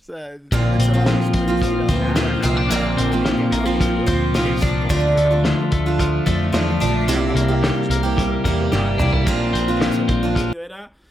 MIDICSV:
0, 0, Header, 1, 5, 480
1, 0, Start_track
1, 0, Tempo, 546448
1, 465, Time_signature, 4, 2, 24, 8
1, 9249, End_track
2, 0, Start_track
2, 0, Title_t, "Steel-string acoustic guitar"
2, 0, Program_c, 0, 25
2, 458, Note_on_c, 0, 46, 74
2, 464, Note_on_c, 0, 50, 82
2, 465, Note_on_c, 0, 53, 80
2, 471, Note_on_c, 0, 58, 89
2, 473, Note_on_c, 0, 60, 75
2, 473, Note_on_c, 0, 65, 82
2, 811, Note_off_c, 0, 65, 0
2, 816, Note_off_c, 0, 60, 0
2, 820, Note_off_c, 0, 58, 0
2, 821, Note_on_c, 0, 65, 58
2, 822, Note_off_c, 0, 46, 0
2, 824, Note_off_c, 0, 50, 0
2, 825, Note_off_c, 0, 53, 0
2, 826, Note_on_c, 0, 60, 53
2, 831, Note_on_c, 0, 58, 43
2, 835, Note_on_c, 0, 53, 43
2, 1293, Note_off_c, 0, 65, 0
2, 1294, Note_off_c, 0, 60, 0
2, 1297, Note_on_c, 0, 65, 53
2, 1300, Note_off_c, 0, 58, 0
2, 1304, Note_on_c, 0, 60, 52
2, 1311, Note_on_c, 0, 58, 47
2, 1313, Note_off_c, 0, 53, 0
2, 1317, Note_on_c, 0, 53, 46
2, 1647, Note_off_c, 0, 53, 0
2, 1655, Note_off_c, 0, 58, 0
2, 1658, Note_on_c, 0, 53, 58
2, 1660, Note_off_c, 0, 60, 0
2, 1661, Note_off_c, 0, 65, 0
2, 1666, Note_on_c, 0, 58, 62
2, 1671, Note_on_c, 0, 60, 62
2, 1676, Note_on_c, 0, 65, 62
2, 1883, Note_off_c, 0, 53, 0
2, 1891, Note_off_c, 0, 58, 0
2, 1893, Note_on_c, 0, 53, 58
2, 1894, Note_off_c, 0, 60, 0
2, 1901, Note_off_c, 0, 65, 0
2, 1902, Note_on_c, 0, 58, 61
2, 1905, Note_on_c, 0, 60, 62
2, 1911, Note_on_c, 0, 65, 58
2, 2120, Note_off_c, 0, 53, 0
2, 2128, Note_off_c, 0, 58, 0
2, 2130, Note_on_c, 0, 53, 59
2, 2136, Note_off_c, 0, 60, 0
2, 2139, Note_on_c, 0, 58, 65
2, 2141, Note_off_c, 0, 65, 0
2, 2146, Note_on_c, 0, 60, 65
2, 2152, Note_on_c, 0, 65, 63
2, 2372, Note_off_c, 0, 53, 0
2, 2376, Note_off_c, 0, 58, 0
2, 2377, Note_on_c, 0, 46, 78
2, 2379, Note_off_c, 0, 65, 0
2, 2380, Note_on_c, 0, 50, 72
2, 2382, Note_off_c, 0, 60, 0
2, 2383, Note_on_c, 0, 53, 80
2, 2387, Note_on_c, 0, 58, 86
2, 2390, Note_on_c, 0, 65, 81
2, 2392, Note_on_c, 0, 60, 78
2, 2728, Note_off_c, 0, 65, 0
2, 2736, Note_off_c, 0, 60, 0
2, 2739, Note_on_c, 0, 65, 50
2, 2741, Note_off_c, 0, 46, 0
2, 2741, Note_off_c, 0, 58, 0
2, 2743, Note_off_c, 0, 50, 0
2, 2744, Note_off_c, 0, 53, 0
2, 2747, Note_on_c, 0, 60, 50
2, 2751, Note_on_c, 0, 58, 51
2, 2757, Note_on_c, 0, 53, 43
2, 3208, Note_off_c, 0, 60, 0
2, 3208, Note_off_c, 0, 65, 0
2, 3211, Note_on_c, 0, 65, 62
2, 3217, Note_off_c, 0, 58, 0
2, 3219, Note_on_c, 0, 60, 48
2, 3226, Note_off_c, 0, 53, 0
2, 3228, Note_on_c, 0, 58, 46
2, 3229, Note_on_c, 0, 53, 45
2, 3559, Note_off_c, 0, 53, 0
2, 3565, Note_off_c, 0, 58, 0
2, 3569, Note_on_c, 0, 53, 65
2, 3571, Note_off_c, 0, 60, 0
2, 3576, Note_on_c, 0, 58, 52
2, 3578, Note_off_c, 0, 65, 0
2, 3582, Note_on_c, 0, 60, 61
2, 3587, Note_on_c, 0, 65, 57
2, 3804, Note_off_c, 0, 53, 0
2, 3813, Note_off_c, 0, 58, 0
2, 3815, Note_on_c, 0, 53, 58
2, 3818, Note_off_c, 0, 60, 0
2, 3822, Note_off_c, 0, 65, 0
2, 3824, Note_on_c, 0, 58, 58
2, 3828, Note_on_c, 0, 60, 61
2, 3833, Note_on_c, 0, 65, 64
2, 4038, Note_off_c, 0, 53, 0
2, 4046, Note_off_c, 0, 58, 0
2, 4048, Note_on_c, 0, 53, 66
2, 4050, Note_off_c, 0, 60, 0
2, 4054, Note_off_c, 0, 65, 0
2, 4056, Note_on_c, 0, 58, 60
2, 4061, Note_on_c, 0, 60, 61
2, 4065, Note_on_c, 0, 65, 61
2, 4293, Note_off_c, 0, 53, 0
2, 4297, Note_off_c, 0, 65, 0
2, 4298, Note_on_c, 0, 50, 69
2, 4301, Note_off_c, 0, 58, 0
2, 4302, Note_off_c, 0, 60, 0
2, 4304, Note_on_c, 0, 53, 81
2, 4306, Note_on_c, 0, 57, 87
2, 4306, Note_on_c, 0, 62, 88
2, 4308, Note_on_c, 0, 65, 88
2, 4650, Note_off_c, 0, 65, 0
2, 4660, Note_off_c, 0, 62, 0
2, 4661, Note_off_c, 0, 50, 0
2, 4661, Note_on_c, 0, 65, 50
2, 4664, Note_off_c, 0, 53, 0
2, 4665, Note_off_c, 0, 57, 0
2, 4670, Note_on_c, 0, 62, 50
2, 4678, Note_on_c, 0, 57, 38
2, 5137, Note_off_c, 0, 65, 0
2, 5143, Note_off_c, 0, 62, 0
2, 5148, Note_on_c, 0, 65, 59
2, 5151, Note_off_c, 0, 57, 0
2, 5154, Note_on_c, 0, 62, 50
2, 5166, Note_on_c, 0, 57, 47
2, 5494, Note_off_c, 0, 57, 0
2, 5499, Note_on_c, 0, 53, 66
2, 5502, Note_off_c, 0, 62, 0
2, 5503, Note_off_c, 0, 65, 0
2, 5504, Note_on_c, 0, 57, 55
2, 5512, Note_on_c, 0, 62, 67
2, 5514, Note_on_c, 0, 65, 57
2, 5721, Note_off_c, 0, 53, 0
2, 5731, Note_off_c, 0, 57, 0
2, 5731, Note_on_c, 0, 53, 61
2, 5736, Note_off_c, 0, 62, 0
2, 5742, Note_off_c, 0, 65, 0
2, 5742, Note_on_c, 0, 57, 60
2, 5747, Note_on_c, 0, 62, 66
2, 5752, Note_on_c, 0, 65, 60
2, 5964, Note_off_c, 0, 53, 0
2, 5973, Note_off_c, 0, 57, 0
2, 5975, Note_on_c, 0, 53, 59
2, 5976, Note_off_c, 0, 62, 0
2, 5984, Note_off_c, 0, 65, 0
2, 5984, Note_on_c, 0, 57, 62
2, 5987, Note_on_c, 0, 62, 61
2, 5995, Note_on_c, 0, 65, 65
2, 6219, Note_off_c, 0, 53, 0
2, 6219, Note_on_c, 0, 48, 71
2, 6222, Note_off_c, 0, 57, 0
2, 6223, Note_on_c, 0, 55, 88
2, 6225, Note_off_c, 0, 62, 0
2, 6226, Note_on_c, 0, 58, 86
2, 6228, Note_off_c, 0, 65, 0
2, 6228, Note_on_c, 0, 64, 96
2, 6231, Note_on_c, 0, 67, 85
2, 6563, Note_off_c, 0, 67, 0
2, 6570, Note_off_c, 0, 64, 0
2, 6574, Note_on_c, 0, 67, 60
2, 6579, Note_off_c, 0, 58, 0
2, 6580, Note_on_c, 0, 64, 43
2, 6581, Note_off_c, 0, 48, 0
2, 6583, Note_off_c, 0, 55, 0
2, 6590, Note_on_c, 0, 58, 40
2, 7043, Note_off_c, 0, 67, 0
2, 7053, Note_off_c, 0, 64, 0
2, 7054, Note_on_c, 0, 67, 53
2, 7063, Note_on_c, 0, 64, 49
2, 7068, Note_off_c, 0, 58, 0
2, 7071, Note_on_c, 0, 58, 44
2, 7418, Note_off_c, 0, 67, 0
2, 7421, Note_off_c, 0, 58, 0
2, 7423, Note_off_c, 0, 64, 0
2, 7426, Note_on_c, 0, 55, 59
2, 7432, Note_on_c, 0, 58, 61
2, 7438, Note_on_c, 0, 64, 59
2, 7444, Note_on_c, 0, 67, 72
2, 7650, Note_off_c, 0, 55, 0
2, 7657, Note_off_c, 0, 58, 0
2, 7660, Note_off_c, 0, 64, 0
2, 7660, Note_on_c, 0, 55, 60
2, 7665, Note_off_c, 0, 67, 0
2, 7667, Note_on_c, 0, 58, 67
2, 7670, Note_on_c, 0, 64, 65
2, 7676, Note_on_c, 0, 67, 60
2, 7888, Note_off_c, 0, 55, 0
2, 7894, Note_off_c, 0, 58, 0
2, 7899, Note_on_c, 0, 55, 65
2, 7900, Note_off_c, 0, 64, 0
2, 7905, Note_on_c, 0, 58, 61
2, 7909, Note_off_c, 0, 67, 0
2, 7910, Note_on_c, 0, 64, 58
2, 7918, Note_on_c, 0, 67, 68
2, 8140, Note_off_c, 0, 55, 0
2, 8142, Note_on_c, 0, 46, 79
2, 8144, Note_off_c, 0, 58, 0
2, 8146, Note_off_c, 0, 64, 0
2, 8146, Note_on_c, 0, 53, 77
2, 8150, Note_off_c, 0, 67, 0
2, 8151, Note_on_c, 0, 60, 76
2, 8154, Note_on_c, 0, 62, 81
2, 8154, Note_on_c, 0, 65, 82
2, 8494, Note_off_c, 0, 65, 0
2, 8502, Note_off_c, 0, 46, 0
2, 8502, Note_off_c, 0, 62, 0
2, 8504, Note_off_c, 0, 53, 0
2, 8504, Note_on_c, 0, 65, 60
2, 8506, Note_off_c, 0, 60, 0
2, 8512, Note_on_c, 0, 62, 50
2, 8525, Note_on_c, 0, 60, 45
2, 8981, Note_off_c, 0, 65, 0
2, 8984, Note_on_c, 0, 65, 54
2, 8992, Note_off_c, 0, 62, 0
2, 8993, Note_off_c, 0, 60, 0
2, 8995, Note_on_c, 0, 62, 49
2, 9005, Note_on_c, 0, 60, 43
2, 9249, Note_off_c, 0, 60, 0
2, 9249, Note_off_c, 0, 62, 0
2, 9249, Note_off_c, 0, 65, 0
2, 9249, End_track
3, 0, Start_track
3, 0, Title_t, "Clean electric guitar"
3, 0, Program_c, 1, 27
3, 461, Note_on_c, 1, 46, 83
3, 704, Note_on_c, 1, 60, 58
3, 944, Note_on_c, 1, 53, 49
3, 1169, Note_off_c, 1, 60, 0
3, 1180, Note_on_c, 1, 60, 52
3, 1415, Note_off_c, 1, 53, 0
3, 1419, Note_on_c, 1, 53, 62
3, 1647, Note_off_c, 1, 60, 0
3, 1657, Note_on_c, 1, 60, 64
3, 1891, Note_off_c, 1, 53, 0
3, 1894, Note_on_c, 1, 53, 60
3, 2129, Note_off_c, 1, 60, 0
3, 2140, Note_on_c, 1, 60, 59
3, 2256, Note_off_c, 1, 60, 0
3, 2256, Note_on_c, 1, 62, 56
3, 2355, Note_off_c, 1, 46, 0
3, 2366, Note_on_c, 1, 46, 82
3, 2611, Note_on_c, 1, 60, 58
3, 2850, Note_off_c, 1, 53, 0
3, 2853, Note_on_c, 1, 53, 51
3, 3092, Note_off_c, 1, 60, 0
3, 3096, Note_on_c, 1, 58, 61
3, 3212, Note_off_c, 1, 58, 0
3, 3212, Note_on_c, 1, 60, 49
3, 3336, Note_off_c, 1, 53, 0
3, 3340, Note_on_c, 1, 53, 58
3, 3564, Note_off_c, 1, 60, 0
3, 3575, Note_on_c, 1, 60, 62
3, 3817, Note_off_c, 1, 53, 0
3, 3820, Note_on_c, 1, 53, 57
3, 4049, Note_off_c, 1, 62, 0
3, 4060, Note_on_c, 1, 62, 64
3, 4295, Note_off_c, 1, 46, 0
3, 4304, Note_on_c, 1, 50, 75
3, 4348, Note_off_c, 1, 60, 0
3, 4545, Note_on_c, 1, 57, 55
3, 4774, Note_off_c, 1, 53, 0
3, 4778, Note_on_c, 1, 53, 53
3, 5012, Note_off_c, 1, 57, 0
3, 5023, Note_on_c, 1, 57, 59
3, 5253, Note_off_c, 1, 53, 0
3, 5263, Note_on_c, 1, 53, 54
3, 5488, Note_off_c, 1, 57, 0
3, 5499, Note_on_c, 1, 57, 60
3, 5724, Note_off_c, 1, 53, 0
3, 5735, Note_on_c, 1, 53, 60
3, 5978, Note_off_c, 1, 62, 0
3, 5982, Note_on_c, 1, 62, 64
3, 6212, Note_off_c, 1, 50, 0
3, 6216, Note_on_c, 1, 48, 78
3, 6267, Note_off_c, 1, 53, 0
3, 6269, Note_off_c, 1, 57, 0
3, 6271, Note_off_c, 1, 62, 0
3, 6461, Note_on_c, 1, 58, 55
3, 6700, Note_on_c, 1, 55, 52
3, 6939, Note_off_c, 1, 58, 0
3, 6942, Note_on_c, 1, 58, 55
3, 7165, Note_off_c, 1, 55, 0
3, 7176, Note_on_c, 1, 55, 58
3, 7412, Note_off_c, 1, 58, 0
3, 7416, Note_on_c, 1, 58, 59
3, 7648, Note_off_c, 1, 55, 0
3, 7658, Note_on_c, 1, 55, 58
3, 7889, Note_on_c, 1, 62, 64
3, 8015, Note_off_c, 1, 62, 0
3, 8015, Note_on_c, 1, 64, 55
3, 8132, Note_on_c, 1, 46, 82
3, 8138, Note_off_c, 1, 48, 0
3, 8187, Note_off_c, 1, 64, 0
3, 8188, Note_off_c, 1, 55, 0
3, 8369, Note_off_c, 1, 58, 0
3, 8372, Note_on_c, 1, 60, 59
3, 8611, Note_on_c, 1, 53, 55
3, 8844, Note_off_c, 1, 60, 0
3, 8855, Note_on_c, 1, 60, 53
3, 9089, Note_off_c, 1, 53, 0
3, 9092, Note_on_c, 1, 53, 56
3, 9249, Note_off_c, 1, 46, 0
3, 9249, Note_off_c, 1, 53, 0
3, 9249, Note_off_c, 1, 60, 0
3, 9249, End_track
4, 0, Start_track
4, 0, Title_t, "Picked electric bass"
4, 0, Program_c, 2, 34
4, 456, Note_on_c, 2, 34, 80
4, 664, Note_off_c, 2, 34, 0
4, 691, Note_on_c, 2, 34, 85
4, 1003, Note_off_c, 2, 34, 0
4, 1180, Note_on_c, 2, 34, 92
4, 1590, Note_off_c, 2, 34, 0
4, 1658, Note_on_c, 2, 38, 79
4, 2069, Note_off_c, 2, 38, 0
4, 2145, Note_on_c, 2, 36, 86
4, 2349, Note_off_c, 2, 36, 0
4, 2373, Note_on_c, 2, 34, 97
4, 2582, Note_off_c, 2, 34, 0
4, 2623, Note_on_c, 2, 34, 83
4, 2930, Note_off_c, 2, 34, 0
4, 3097, Note_on_c, 2, 34, 93
4, 3508, Note_off_c, 2, 34, 0
4, 3580, Note_on_c, 2, 38, 88
4, 3821, Note_off_c, 2, 38, 0
4, 3821, Note_on_c, 2, 36, 88
4, 4026, Note_off_c, 2, 36, 0
4, 4061, Note_on_c, 2, 36, 77
4, 4267, Note_off_c, 2, 36, 0
4, 4303, Note_on_c, 2, 38, 98
4, 4508, Note_off_c, 2, 38, 0
4, 4543, Note_on_c, 2, 38, 90
4, 4850, Note_off_c, 2, 38, 0
4, 5030, Note_on_c, 2, 38, 96
4, 5435, Note_off_c, 2, 38, 0
4, 5503, Note_on_c, 2, 41, 81
4, 5707, Note_off_c, 2, 41, 0
4, 5744, Note_on_c, 2, 40, 81
4, 5948, Note_off_c, 2, 40, 0
4, 5993, Note_on_c, 2, 34, 77
4, 6193, Note_off_c, 2, 34, 0
4, 6218, Note_on_c, 2, 36, 90
4, 6424, Note_off_c, 2, 36, 0
4, 6456, Note_on_c, 2, 36, 87
4, 6765, Note_off_c, 2, 36, 0
4, 6939, Note_on_c, 2, 36, 88
4, 7349, Note_off_c, 2, 36, 0
4, 7421, Note_on_c, 2, 40, 85
4, 7626, Note_off_c, 2, 40, 0
4, 7669, Note_on_c, 2, 31, 80
4, 7870, Note_off_c, 2, 31, 0
4, 7897, Note_on_c, 2, 36, 80
4, 8143, Note_off_c, 2, 36, 0
4, 8143, Note_on_c, 2, 34, 83
4, 8347, Note_off_c, 2, 34, 0
4, 8380, Note_on_c, 2, 34, 74
4, 8687, Note_off_c, 2, 34, 0
4, 8863, Note_on_c, 2, 34, 81
4, 9249, Note_off_c, 2, 34, 0
4, 9249, End_track
5, 0, Start_track
5, 0, Title_t, "Drums"
5, 458, Note_on_c, 9, 36, 96
5, 458, Note_on_c, 9, 42, 91
5, 545, Note_off_c, 9, 36, 0
5, 546, Note_off_c, 9, 42, 0
5, 700, Note_on_c, 9, 42, 64
5, 788, Note_off_c, 9, 42, 0
5, 934, Note_on_c, 9, 38, 110
5, 937, Note_on_c, 9, 42, 83
5, 1022, Note_off_c, 9, 38, 0
5, 1025, Note_off_c, 9, 42, 0
5, 1173, Note_on_c, 9, 42, 76
5, 1179, Note_on_c, 9, 36, 81
5, 1261, Note_off_c, 9, 42, 0
5, 1267, Note_off_c, 9, 36, 0
5, 1420, Note_on_c, 9, 36, 87
5, 1427, Note_on_c, 9, 42, 101
5, 1508, Note_off_c, 9, 36, 0
5, 1515, Note_off_c, 9, 42, 0
5, 1657, Note_on_c, 9, 42, 66
5, 1660, Note_on_c, 9, 36, 86
5, 1745, Note_off_c, 9, 42, 0
5, 1748, Note_off_c, 9, 36, 0
5, 1896, Note_on_c, 9, 38, 95
5, 1898, Note_on_c, 9, 42, 92
5, 1984, Note_off_c, 9, 38, 0
5, 1986, Note_off_c, 9, 42, 0
5, 2137, Note_on_c, 9, 42, 62
5, 2225, Note_off_c, 9, 42, 0
5, 2377, Note_on_c, 9, 42, 91
5, 2465, Note_off_c, 9, 42, 0
5, 2621, Note_on_c, 9, 42, 60
5, 2709, Note_off_c, 9, 42, 0
5, 2860, Note_on_c, 9, 38, 99
5, 2863, Note_on_c, 9, 42, 88
5, 2948, Note_off_c, 9, 38, 0
5, 2950, Note_off_c, 9, 42, 0
5, 3095, Note_on_c, 9, 42, 74
5, 3183, Note_off_c, 9, 42, 0
5, 3344, Note_on_c, 9, 36, 92
5, 3347, Note_on_c, 9, 42, 101
5, 3431, Note_off_c, 9, 36, 0
5, 3435, Note_off_c, 9, 42, 0
5, 3579, Note_on_c, 9, 42, 70
5, 3583, Note_on_c, 9, 36, 84
5, 3667, Note_off_c, 9, 42, 0
5, 3671, Note_off_c, 9, 36, 0
5, 3820, Note_on_c, 9, 38, 103
5, 3821, Note_on_c, 9, 42, 92
5, 3907, Note_off_c, 9, 38, 0
5, 3909, Note_off_c, 9, 42, 0
5, 4061, Note_on_c, 9, 42, 60
5, 4065, Note_on_c, 9, 36, 84
5, 4148, Note_off_c, 9, 42, 0
5, 4153, Note_off_c, 9, 36, 0
5, 4305, Note_on_c, 9, 36, 109
5, 4305, Note_on_c, 9, 42, 93
5, 4393, Note_off_c, 9, 36, 0
5, 4393, Note_off_c, 9, 42, 0
5, 4545, Note_on_c, 9, 42, 58
5, 4633, Note_off_c, 9, 42, 0
5, 4786, Note_on_c, 9, 38, 100
5, 4789, Note_on_c, 9, 42, 81
5, 4874, Note_off_c, 9, 38, 0
5, 4877, Note_off_c, 9, 42, 0
5, 5023, Note_on_c, 9, 42, 73
5, 5029, Note_on_c, 9, 36, 84
5, 5110, Note_off_c, 9, 42, 0
5, 5117, Note_off_c, 9, 36, 0
5, 5266, Note_on_c, 9, 36, 91
5, 5269, Note_on_c, 9, 42, 98
5, 5354, Note_off_c, 9, 36, 0
5, 5357, Note_off_c, 9, 42, 0
5, 5506, Note_on_c, 9, 42, 73
5, 5508, Note_on_c, 9, 36, 81
5, 5594, Note_off_c, 9, 42, 0
5, 5596, Note_off_c, 9, 36, 0
5, 5746, Note_on_c, 9, 38, 102
5, 5748, Note_on_c, 9, 42, 93
5, 5834, Note_off_c, 9, 38, 0
5, 5835, Note_off_c, 9, 42, 0
5, 5988, Note_on_c, 9, 42, 59
5, 6076, Note_off_c, 9, 42, 0
5, 6229, Note_on_c, 9, 42, 89
5, 6316, Note_off_c, 9, 42, 0
5, 6471, Note_on_c, 9, 42, 62
5, 6559, Note_off_c, 9, 42, 0
5, 6709, Note_on_c, 9, 38, 102
5, 6711, Note_on_c, 9, 42, 82
5, 6796, Note_off_c, 9, 38, 0
5, 6799, Note_off_c, 9, 42, 0
5, 6947, Note_on_c, 9, 42, 69
5, 7035, Note_off_c, 9, 42, 0
5, 7186, Note_on_c, 9, 36, 91
5, 7193, Note_on_c, 9, 42, 99
5, 7274, Note_off_c, 9, 36, 0
5, 7281, Note_off_c, 9, 42, 0
5, 7424, Note_on_c, 9, 36, 93
5, 7425, Note_on_c, 9, 42, 72
5, 7512, Note_off_c, 9, 36, 0
5, 7513, Note_off_c, 9, 42, 0
5, 7664, Note_on_c, 9, 38, 51
5, 7752, Note_off_c, 9, 38, 0
5, 7902, Note_on_c, 9, 45, 85
5, 7990, Note_off_c, 9, 45, 0
5, 8022, Note_on_c, 9, 43, 74
5, 8110, Note_off_c, 9, 43, 0
5, 8140, Note_on_c, 9, 42, 90
5, 8143, Note_on_c, 9, 36, 100
5, 8228, Note_off_c, 9, 42, 0
5, 8230, Note_off_c, 9, 36, 0
5, 8391, Note_on_c, 9, 42, 56
5, 8479, Note_off_c, 9, 42, 0
5, 8621, Note_on_c, 9, 38, 100
5, 8624, Note_on_c, 9, 42, 81
5, 8709, Note_off_c, 9, 38, 0
5, 8712, Note_off_c, 9, 42, 0
5, 8860, Note_on_c, 9, 42, 72
5, 8865, Note_on_c, 9, 36, 80
5, 8948, Note_off_c, 9, 42, 0
5, 8952, Note_off_c, 9, 36, 0
5, 9102, Note_on_c, 9, 36, 92
5, 9110, Note_on_c, 9, 42, 98
5, 9190, Note_off_c, 9, 36, 0
5, 9197, Note_off_c, 9, 42, 0
5, 9249, End_track
0, 0, End_of_file